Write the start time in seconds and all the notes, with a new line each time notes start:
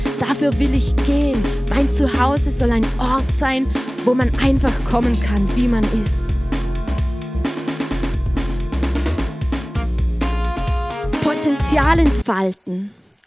Already playing: C#3 A#3 G#4
0.06 snare, ride
0.18 snare
0.29 snare, ride
0.52 A#1, kick, ride
0.64 snare
0.75 kick, ride
0.87 kick
0.98 snare, ride
1.11 snare
1.21 ride
1.33 F1, snare
1.44 snare, ride
1.67 A#1, ride
1.80 snare
1.91 C#2
2.14 D#2, snare, ride
2.37 F1 D#3 A3 F4, kick, ride
2.60 kick, ride
2.83 snare, ride
3.06 ride
3.18 C2, snare
3.29 kick, ride
3.52 ride
3.65 C2
3.75 snare, ride
3.88 snare
3.98 snare, ride
4.21 F1, kick, ride
4.34 snare
4.44 kick, ride
4.57 kick
4.67 snare, ride
4.80 snare
4.91 ride
5.03 C2, snare
5.14 open hi-hat
5.37 F1, ride
5.49 snare
5.60 ride
5.83 snare, ride
6.06 F1, kick, ride
6.29 kick, ride
6.52 snare, ride
6.75 ride
6.88 C2, snare
6.98 kick, ride
7.22 ride
7.34 C2
7.45 snare, ride
7.57 snare
7.68 snare, ride
7.80 snare, ride
7.91 F1, snare, ride
8.03 snare, ride
8.14 kick, ride
8.26 kick
8.37 snare, ride
8.49 snare
8.60 ride
8.72 C2, snare
8.83 snare, ride
8.95 snare, ride
9.06 F2, snare, ride
9.18 A1, snare, ride
9.41 kick, ride
9.52 snare, ride
9.75 A#1 C#3 A#3 G#4, kick, ride
9.98 kick, ride
10.21 F4, snare, ride
10.44 ride
10.57 F1 F4, snare
10.67 kick, ride
10.90 A#3, ride
11.03 F1
11.13 D#4, snare, ride
11.26 snare
11.37 snare, ride
11.49 C#4
11.60 A#1 C#4, kick, ride
11.72 snare
11.83 G#4, kick, ride
11.95 kick
12.06 snare, ride
12.18 snare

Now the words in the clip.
Dafür will ich gehen. Mein Zuhause soll ein Ort sein, wo man einfach kommen kann, wie man ist. Potenzial entfalten.